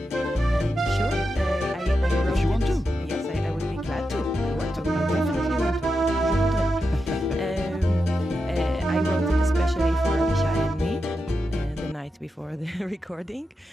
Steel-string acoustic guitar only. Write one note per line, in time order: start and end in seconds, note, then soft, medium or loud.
0.10 0.21 D3 medium
0.10 0.21 F3 medium
0.10 0.21 C4 medium
0.10 0.21 D4 loud
0.10 0.21 A4 medium
0.24 0.36 C4 soft
0.24 0.36 D4 soft
0.24 0.35 A4 soft
0.36 0.54 D3 medium
0.36 0.54 F3 medium
0.36 0.54 C4 medium
0.36 0.54 D4 medium
0.36 0.54 A4 medium
0.60 0.70 D3 medium
0.60 0.70 F3 medium
0.60 0.71 C4 medium
0.60 0.71 D4 medium
0.60 0.71 A4 medium
0.85 1.03 D3 medium
0.85 1.04 F3 medium
0.85 1.04 B3 medium
0.85 1.04 D4 medium
0.85 1.04 G4 medium
1.11 1.21 D3 medium
1.11 1.21 F3 loud
1.11 1.21 B3 medium
1.11 1.21 D4 medium
1.11 1.21 G4 loud
1.25 1.35 B3 soft
1.25 1.35 D4 soft
1.35 1.53 D3 medium
1.35 1.53 F3 medium
1.35 1.53 B3 medium
1.35 1.54 D4 medium
1.35 1.54 G4 medium
1.61 1.70 D3 medium
1.61 1.71 F3 medium
1.61 1.71 B3 medium
1.61 1.71 D4 medium
1.61 1.71 G4 medium
1.86 2.03 C3 medium
1.86 2.03 G3 medium
1.86 2.03 A#3 medium
1.86 2.03 E4 medium
1.86 2.03 G4 medium
2.10 2.20 C3 medium
2.10 2.20 G3 loud
2.10 2.20 A#3 medium
2.10 2.20 E4 loud
2.10 2.20 G4 medium
2.24 2.34 A#3 soft
2.24 2.35 E4 soft
2.24 2.35 G4 soft
2.35 2.53 C3 medium
2.35 2.53 G3 medium
2.35 2.53 A#3 medium
2.35 2.53 E4 medium
2.35 2.53 G4 medium
2.61 2.70 C3 medium
2.61 2.70 G3 medium
2.61 2.70 A#3 medium
2.61 2.71 E4 medium
2.61 2.71 G4 medium
2.85 3.03 D3 medium
2.85 3.03 F3 medium
2.85 3.03 C4 medium
2.85 3.03 D4 medium
2.85 3.03 A4 medium
3.09 3.19 D3 medium
3.09 3.20 F3 medium
3.09 3.20 C4 medium
3.09 3.20 D4 loud
3.09 3.20 A4 loud
3.24 3.35 C4 soft
3.24 3.35 D4 soft
3.24 3.34 A4 medium
3.35 3.52 D3 medium
3.35 3.52 F3 medium
3.35 3.52 B3 medium
3.35 3.53 D4 medium
3.35 3.53 G4 medium
3.60 3.69 D3 medium
3.60 3.69 F3 medium
3.60 3.70 B3 medium
3.60 3.70 D4 medium
3.60 3.70 G4 medium
3.84 4.02 C3 medium
3.84 4.02 G3 medium
3.84 4.02 A#3 medium
3.84 4.03 E4 medium
3.84 4.03 G4 medium
4.10 4.19 C3 medium
4.10 4.19 G3 medium
4.10 4.19 A#3 medium
4.10 4.20 E4 medium
4.10 4.20 G4 loud
4.24 4.34 A#3 soft
4.24 4.34 E4 soft
4.24 4.34 G4 medium
4.34 4.52 C3 medium
4.34 4.52 G3 medium
4.34 4.52 A#3 medium
4.34 4.52 E4 medium
4.34 4.52 G4 medium
4.59 4.69 C3 medium
4.59 4.69 G3 medium
4.59 4.69 A#3 medium
4.59 4.69 E4 medium
4.59 4.70 G4 medium
4.84 5.02 F3 medium
4.84 5.02 C4 medium
4.84 5.02 D#4 medium
4.84 5.02 A4 medium
5.08 5.18 F3 medium
5.08 5.18 C4 medium
5.08 5.18 D#4 medium
5.08 5.19 A4 loud
5.23 5.33 C4 soft
5.23 5.33 D#4 soft
5.33 5.51 F3 medium
5.33 5.51 C4 medium
5.33 5.51 D#4 medium
5.33 5.51 A4 medium
5.58 5.68 F3 medium
5.58 5.68 C4 medium
5.58 5.68 D#4 medium
5.58 5.68 A4 medium
5.83 6.00 C3 medium
5.83 6.00 G3 medium
5.83 6.01 A#3 medium
5.83 6.01 E4 medium
5.83 6.01 G4 medium
6.07 6.17 C3 loud
6.07 6.17 G3 loud
6.07 6.17 A#3 loud
6.07 6.17 E4 loud
6.07 6.18 G4 loud
6.20 6.31 A#3 soft
6.20 6.31 E4 soft
6.20 6.31 G4 medium
6.32 6.50 C3 medium
6.32 6.50 G3 medium
6.32 6.50 A#3 medium
6.32 6.50 E4 medium
6.32 6.50 G4 medium
6.57 6.67 C3 medium
6.57 6.67 G3 medium
6.57 6.67 A#3 medium
6.57 6.67 E4 medium
6.57 6.68 G4 medium
6.81 6.99 C3 medium
6.81 6.99 G3 medium
6.81 6.99 A#3 medium
6.81 7.00 E4 medium
6.81 7.00 G4 medium
7.06 7.16 C3 medium
7.06 7.16 G3 medium
7.06 7.16 A#3 medium
7.06 7.17 E4 loud
7.06 7.17 G4 loud
7.20 7.31 A#3 soft
7.20 7.31 E4 soft
7.20 7.31 G4 soft
7.31 7.49 C3 medium
7.31 7.49 G3 medium
7.31 7.49 A#3 medium
7.31 7.49 E4 medium
7.31 7.49 G4 medium
7.56 7.66 C3 medium
7.56 7.66 G3 medium
7.56 7.66 A#3 medium
7.56 7.66 E4 medium
7.56 7.66 G4 medium
7.82 7.99 F3 medium
7.82 7.99 C4 medium
7.82 7.99 D#4 medium
7.82 7.99 A4 medium
8.06 8.15 F3 medium
8.06 8.16 C4 loud
8.06 8.16 D#4 medium
8.06 8.16 A4 loud
8.19 8.30 C4 soft
8.19 8.29 D#4 soft
8.19 8.30 A4 soft
8.30 8.48 F3 medium
8.30 8.48 C4 medium
8.30 8.48 D#4 medium
8.30 8.48 A4 medium
8.56 8.65 F3 medium
8.56 8.65 C4 medium
8.56 8.65 D#4 medium
8.56 8.65 A4 medium
8.80 8.98 F3 medium
8.80 8.98 C4 medium
8.80 8.98 D#4 medium
8.80 8.98 A4 medium
9.05 9.14 F3 medium
9.05 9.14 C4 medium
9.05 9.15 D#4 loud
9.05 9.15 A4 loud
9.19 9.29 C4 soft
9.19 9.29 D#4 soft
9.19 9.29 A4 medium
9.30 9.47 F3 medium
9.30 9.47 C4 medium
9.30 9.47 D#4 medium
9.30 9.48 A4 medium
9.55 9.64 F3 medium
9.55 9.64 C4 medium
9.55 9.65 D#4 medium
9.55 9.65 A4 medium
9.79 9.97 C3 medium
9.79 9.97 G3 medium
9.79 9.97 A#3 medium
9.79 9.97 E4 medium
9.79 9.97 G4 medium
10.04 10.14 C3 medium
10.04 10.14 G3 medium
10.04 10.14 A#3 loud
10.04 10.14 E4 loud
10.04 10.14 G4 loud
10.19 10.28 A#3 soft
10.19 10.29 E4 soft
10.29 10.46 C3 medium
10.29 10.47 G3 medium
10.29 10.47 A#3 medium
10.29 10.47 E4 medium
10.29 10.47 G4 medium
10.54 10.63 C3 medium
10.54 10.64 G3 medium
10.54 10.64 A#3 medium
10.54 10.64 E4 medium
10.54 10.64 G4 medium
10.79 10.96 E3 medium
10.79 10.96 A#3 medium
10.79 10.96 D4 medium
10.79 10.97 G4 medium
11.03 11.12 E3 medium
11.03 11.13 A#3 medium
11.03 11.13 D4 medium
11.03 11.13 G4 loud
11.18 11.28 A#3 soft
11.18 11.28 D4 soft
11.28 11.45 F3 medium
11.28 11.46 G3 medium
11.28 11.46 C#4 medium
11.28 11.46 F4 medium
11.28 11.46 A4 medium
11.52 11.62 F3 medium
11.52 11.62 G3 medium
11.52 11.62 C#4 medium
11.52 11.62 F4 medium
11.52 11.63 A4 medium
11.77 11.92 D3 medium
11.77 11.92 F3 medium
11.77 11.92 C4 medium
11.77 11.92 D4 medium
11.77 11.92 A4 medium